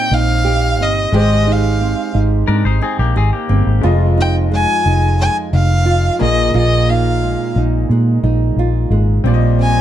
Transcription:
Already playing: nylon-string guitar A#2 C4 D#4 G4, upright piano C4 G4 D#5, violin G5
0.11 fingered electric bass A#1, nylon-string guitar D#4, violin F5
0.45 nylon-string guitar G4
0.79 fingered electric bass G1, nylon-string guitar C4, violin D#5
1.12 fingered electric bass G#1, upright piano G#3 G4 C5, nylon-string guitar G#3 G4
1.16 violin D#5
1.47 nylon-string guitar D#4
1.51 violin F5
1.81 nylon-string guitar C4
2.14 fingered electric bass G#1, nylon-string guitar D#4
2.48 fingered electric bass G#2, nylon-string guitar C4, pedal steel guitar D4 A#4
2.65 fingered electric bass G#1, pedal steel guitar D#4 C5
2.81 pedal steel guitar C4 G#4, nylon-string guitar D#4
2.99 fingered electric bass A#1, pedal steel guitar A#3 G4
3.16 fingered electric bass G#1, pedal steel guitar C4 G#4, nylon-string guitar G4
3.33 pedal steel guitar A#3 G4
3.49 fingered electric bass G1, nylon-string guitar C4
3.67 fingered electric bass G#1
3.81 fingered electric bass F1, nylon-string guitar F2 F4, upright piano G#3 F4
3.85 upright piano D#5
4.18 nylon-string guitar D#4, violin G5
4.51 nylon-string guitar G#3, violin G#5
4.86 fingered electric bass F1, nylon-string guitar D#4
5.19 nylon-string guitar G#3, violin G#5
5.53 fingered electric bass F1, nylon-string guitar D#4, violin F5
5.85 nylon-string guitar F4
6.19 fingered electric bass A#1, nylon-string guitar A#2, upright piano A#3 G#4, violin D#5
6.23 upright piano D#5
6.54 fingered electric bass A#1, nylon-string guitar A#2 F4, violin D#5
6.90 nylon-string guitar D#4, violin F5
7.22 nylon-string guitar G#3
7.56 fingered electric bass A#1, nylon-string guitar D#4
7.90 fingered electric bass A#2, nylon-string guitar G#3
8.23 fingered electric bass A#1, nylon-string guitar D#4
8.56 fingered electric bass A#1, nylon-string guitar F4
8.90 fingered electric bass G#1, nylon-string guitar G#3
9.24 fingered electric bass A#1, nylon-string guitar A#2, upright piano G3 C4 D5
9.34 upright piano D#5
9.59 nylon-string guitar C4, violin G#5

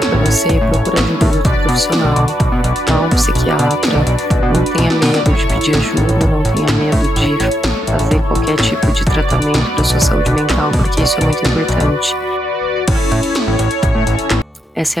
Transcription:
Already playing: analog polysynth C#4 E4 A4 C#5
0.02 snare, closed hi-hat
0.14 analog synth bass A1
0.26 analog synth bass A1, closed hi-hat
0.37 closed hi-hat
0.49 analog synth bass A1, kick, closed hi-hat
0.61 analog synth bass A2
0.73 analog synth bass A1, closed hi-hat
0.85 closed hi-hat
0.97 analog synth bass A1, snare, clap, closed hi-hat
1.21 analog synth bass A2, kick, open hi-hat
1.33 closed hi-hat
1.45 analog synth bass B1, analog polysynth D4 F#4 B4 D5, kick, closed hi-hat
1.69 analog synth bass B2, closed hi-hat
1.80 closed hi-hat
1.92 snare, closed hi-hat
2.04 analog synth bass B1
2.16 analog synth bass B1, closed hi-hat
2.28 closed hi-hat
2.40 analog synth bass B1, kick, closed hi-hat
2.52 analog synth bass B2
2.64 analog synth bass B1, closed hi-hat
2.76 closed hi-hat
2.87 analog synth bass B1, snare, clap, closed hi-hat
3.11 analog synth bass B2, kick, open hi-hat
3.23 closed hi-hat
3.35 analog synth bass B1, closed hi-hat
3.59 analog synth bass B2, closed hi-hat
3.71 closed hi-hat
3.83 snare, closed hi-hat
3.95 analog synth bass B1
4.07 analog synth bass B1, closed hi-hat
4.18 closed hi-hat
4.30 analog synth bass B1, kick, closed hi-hat
4.43 analog synth bass B2
4.54 analog synth bass B1, closed hi-hat
4.66 closed hi-hat
4.78 analog synth bass B1, snare, closed hi-hat
4.90 snare
5.02 analog synth bass B2, snare, open hi-hat
5.14 snare, closed hi-hat
5.26 analog synth bass A1, analog polysynth E4 A4 C#5, kick, closed hi-hat
5.49 analog synth bass A1, closed hi-hat
5.61 closed hi-hat
5.73 analog synth bass A1, snare, closed hi-hat
5.97 analog synth bass A1, closed hi-hat
6.09 analog synth bass A1, closed hi-hat
6.21 analog synth bass A1, kick, closed hi-hat
6.45 analog synth bass A1, closed hi-hat
6.57 closed hi-hat
6.68 analog synth bass A1, snare, clap, closed hi-hat
6.92 analog synth bass A2, kick, open hi-hat
7.04 closed hi-hat
7.16 analog synth bass A1, closed hi-hat
7.40 analog synth bass A1, closed hi-hat
7.51 closed hi-hat
7.63 analog synth bass A1, snare, closed hi-hat
7.87 analog synth bass A1, closed hi-hat
7.99 analog synth bass A1, closed hi-hat
8.11 analog synth bass A1, kick, closed hi-hat
8.35 analog synth bass A1, closed hi-hat
8.47 closed hi-hat
8.59 analog synth bass A1, snare, clap, closed hi-hat
8.83 analog synth bass A2, kick, open hi-hat
8.95 closed hi-hat
9.07 analog synth bass B1, analog polysynth F#4 B4 D5, kick, closed hi-hat
9.30 analog synth bass B1, closed hi-hat
9.42 closed hi-hat
9.54 analog synth bass B1, snare, closed hi-hat
9.78 analog synth bass B1, closed hi-hat
9.90 analog synth bass B1, closed hi-hat
10.02 analog synth bass B1, kick, closed hi-hat
10.26 analog synth bass B1, closed hi-hat
10.38 closed hi-hat
10.49 analog synth bass B1, snare, clap, closed hi-hat
10.73 analog synth bass B2, kick, open hi-hat
10.85 closed hi-hat
10.97 analog synth bass B1, closed hi-hat
11.21 analog synth bass B1, closed hi-hat
11.33 closed hi-hat
11.45 analog synth bass B1, snare, closed hi-hat
11.68 analog synth bass B1, closed hi-hat
11.80 analog synth bass B1, closed hi-hat
12.88 analog synth bass A1, analog polysynth C#4 E4 A4 C#5, kick, closed hi-hat, crash
13.11 analog synth bass A2, closed hi-hat
13.23 closed hi-hat
13.35 snare, closed hi-hat
13.47 analog synth bass A1
13.59 analog synth bass A1, closed hi-hat
13.71 closed hi-hat
13.83 analog synth bass A1, kick, closed hi-hat
13.95 analog synth bass A2
14.07 analog synth bass A1, closed hi-hat
14.19 closed hi-hat
14.30 analog synth bass A1, snare, clap, closed hi-hat

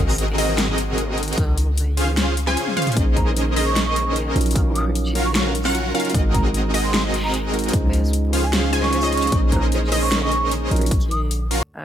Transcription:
Already playing: 808-style bass G#1, supersaw synth C4 F#4 G#4 A#4 D#5, synth pluck D#5
0.18 closed hi-hat
0.38 supersaw synth C4 F#4 G#4 A#4 D#5, synth pluck D#5, open hi-hat
0.58 snare, closed hi-hat
0.68 supersaw synth C4 F#4 G#4 A#4 D#5, synth pluck D#5
0.78 closed hi-hat
0.98 closed hi-hat
1.18 closed hi-hat
1.23 closed hi-hat
1.28 closed hi-hat
1.33 closed hi-hat
1.38 808-style bass C#2, kick, closed hi-hat
1.58 closed hi-hat
1.78 closed hi-hat
1.97 supersaw synth C#4 F4 G#4 C5 F5, synth pluck F5, open hi-hat
2.17 snare, closed hi-hat
2.37 closed hi-hat
2.47 supersaw synth C#4 F4 G#4 C5 G#5, synth pluck G#5, snare
2.57 closed hi-hat
2.67 high tom
2.76 supersaw synth C#4 F4 G#4 C5 F5, synth pluck F5, closed hi-hat, mid tom
2.82 closed hi-hat
2.87 closed hi-hat, mid tom
2.92 tine electric piano A#3 C#4, closed hi-hat
2.96 808-style bass A#1, supersaw synth C#4 G#4 A#4 C5 D#5, tine electric piano D#4 G#4 C5, synth pluck D#5, kick, closed hi-hat
3.16 flute A#5, kick, closed hi-hat
3.37 closed hi-hat
3.56 supersaw synth C#4 G#4 A#4 C5 D#5, synth pluck D#5, open hi-hat
3.66 flute C#6
3.76 snare, closed hi-hat
3.86 supersaw synth C#4 G#4 A#4 C5 D#5, synth pluck D#5, flute C#6
3.96 closed hi-hat
4.16 closed hi-hat
4.35 808-style bass A#1, tine electric piano F#3 C#4 D#4 F4 A#4, closed hi-hat
4.41 closed hi-hat
4.46 closed hi-hat
4.51 tine electric piano F#3 C#4, closed hi-hat
4.56 tine electric piano D#4 A#4 F5, kick, closed hi-hat
4.75 flute D#6, closed hi-hat
4.95 closed hi-hat
5.15 supersaw synth C#4 F4 F#4 A#4 F5, synth pluck F5, open hi-hat
5.25 flute C#6
5.35 flute C#6, snare, closed hi-hat
5.55 closed hi-hat
5.65 supersaw synth C#4 F4 F#4 A#4 F#5, synth pluck F#5, snare
5.75 closed hi-hat
5.94 tine electric piano F#3 C#4 D#4 F4 A#4, supersaw synth C#4 F4 F#4 A#4 F5, synth pluck F5, closed hi-hat
6.00 closed hi-hat
6.05 closed hi-hat
6.10 tine electric piano G#3 C4, closed hi-hat
6.14 808-style bass G#1, tine electric piano D#4 F#4 A#4, synth pluck D#5, kick, closed hi-hat
6.34 flute A#5, kick, closed hi-hat
6.54 closed hi-hat
6.74 supersaw synth C4 F#4 G#4 A#4 D#5, synth pluck D#5, open hi-hat
6.84 flute C6
6.94 snare, closed hi-hat
7.04 supersaw synth C4 F#4 G#4 A#4 D#5, synth pluck D#5
7.14 closed hi-hat
7.24 flute A#5
7.34 closed hi-hat
7.52 tine electric piano G#3 C4 D#4 F#4 A#4, closed hi-hat
7.59 closed hi-hat
7.64 closed hi-hat
7.69 tine electric piano G#3 C#4, closed hi-hat
7.73 808-style bass C#2, tine electric piano D#4 F4, kick, closed hi-hat
7.93 closed hi-hat
8.13 closed hi-hat
8.33 supersaw synth C#4 F4 G#4 C5 F5, synth pluck F5, open hi-hat
8.43 flute G#5
8.53 snare, closed hi-hat
8.72 tine electric piano G#3 C#4 D#4 F4 C5, supersaw synth C#4 F4 G#4 C5 G#5, synth pluck G#5, closed hi-hat
8.83 flute C#6, snare
8.93 closed hi-hat
9.02 tine electric piano G#3 C#4 D#4 F4 C#5, supersaw synth C#4 F4 G#4 C5 D#5, synth pluck D#5
9.13 flute C#6, closed hi-hat
9.17 closed hi-hat
9.23 closed hi-hat
9.27 tine electric piano A#3, closed hi-hat
9.31 808-style bass A#1, tine electric piano C#4 D#4 G#4 C5, supersaw synth C#4 G#4 A#4 D#5, synth pluck D#5, kick, closed hi-hat
9.52 flute A#5, kick, closed hi-hat
9.72 closed hi-hat
9.92 supersaw synth C#4 G#4 A#4 C5 D#5, synth pluck D#5, open hi-hat
10.02 flute C#6
10.12 snare, closed hi-hat
10.22 supersaw synth C#4 G#4 A#4 C5 D#5, synth pluck D#5, flute C#6
10.32 closed hi-hat
10.51 closed hi-hat
10.70 808-style bass A#1, tine electric piano F#3 C#4 D#4 F4 A#4, closed hi-hat
10.76 closed hi-hat
10.81 closed hi-hat
10.86 closed hi-hat
10.91 kick, closed hi-hat
11.11 flute D#6, closed hi-hat
11.31 closed hi-hat
11.51 supersaw synth C#4 F4 F#4 A#4 F5, open hi-hat

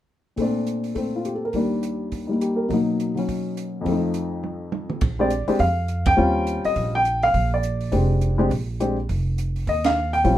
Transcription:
0.36 grand piano A#2 A3 C4, kick, open hi-hat
0.42 grand piano D4
0.67 closed hi-hat
0.84 open hi-hat
0.95 grand piano A3 C4, kick, open hi-hat
1.16 grand piano F4
1.25 grand piano G4, closed hi-hat
1.35 grand piano A4
1.45 grand piano A#4
1.53 grand piano D#2 D#3 G3 D4, kick, open hi-hat
1.83 closed hi-hat
2.12 kick, open hi-hat
2.27 grand piano G3 A#3 D#4
2.32 grand piano D#4
2.41 grand piano G4, closed hi-hat
2.56 grand piano A#4
2.69 grand piano B2 F#3 A#3, kick, open hi-hat
2.73 grand piano D#4
3.00 closed hi-hat
3.15 grand piano F#3 C#4, open hi-hat
3.29 kick, open hi-hat
3.57 closed hi-hat
3.81 grand piano F2 F3
3.86 grand piano A3, kick, open hi-hat
3.92 grand piano D#4
4.14 closed hi-hat
4.44 high tom
4.72 high tom
4.90 mid tom
5.01 upright bass A#1, kick, ride
5.19 grand piano G#3 C4 D4 G4 D5
5.30 closed hi-hat
5.48 grand piano G#3 C4 D4 G4, muted upright bass stroke, open hi-hat
5.59 upright bass F2, grand piano F5, kick, open hi-hat
5.88 closed hi-hat
6.06 grand piano G5, kick, ride
6.17 upright bass D#2, grand piano G3 C4 C#4 F4
6.47 closed hi-hat
6.65 grand piano D#5, muted upright bass stroke, open hi-hat
6.76 upright bass A#1, kick, open hi-hat
6.95 grand piano G5
7.05 closed hi-hat
7.23 grand piano F5, open hi-hat
7.34 upright bass A#1, kick, open hi-hat
7.54 grand piano D5
7.63 closed hi-hat
7.81 open hi-hat
7.92 upright bass F1, grand piano G#3 C4 D4 G4, kick, open hi-hat
8.21 closed hi-hat
8.38 grand piano G#3 C4 D4 G4
8.51 upright bass A#1, kick, open hi-hat
8.80 grand piano G#3 C4 D4 G4, closed hi-hat
9.09 upright bass F1, kick, open hi-hat
9.38 closed hi-hat
9.56 open hi-hat
9.67 upright bass D#2, grand piano D#5, kick, open hi-hat
9.84 grand piano F5, snare, ride
10.13 grand piano G5, open hi-hat
10.24 upright bass A#1, grand piano G3 C4 C#4 F4, kick, open hi-hat

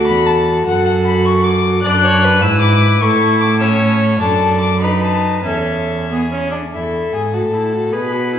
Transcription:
Already playing: cello D2, viola F#4, violin A4
0.07 cello E2, violin B5
0.27 violin A5
0.67 cello F#2, viola F#4, violin A4 F#5
0.86 violin F#5
1.06 violin B5
1.25 violin C#6
1.44 violin D6
1.83 cello F#2, viola D4, violin D5 F#6
2.04 violin C#5
2.24 violin B4
2.42 cello G#2, viola E4, violin E6
2.62 violin D6
3.01 cello A2, viola E4, violin A4 C#6
3.41 violin D6
3.60 viola C#4, violin C#5 E6
4.20 cello F#2, viola D4, violin A4 A5
4.61 violin D6
4.82 viola D#4, violin B4 B5
5.03 violin A5
5.45 cello E2, viola C#4, violin A4 E5
6.10 viola B3, violin G#4
6.32 viola C#4
6.52 viola D4
6.72 cello E2, violin E4 E5, viola A4
7.13 cello G#2, violin G#4 G#5
7.33 cello A2, viola F#4, violin A4 A5
7.53 viola E4
7.73 viola F#4
7.92 cello B2, viola G#4, violin B4 B5
8.12 viola F#4
8.33 viola E4

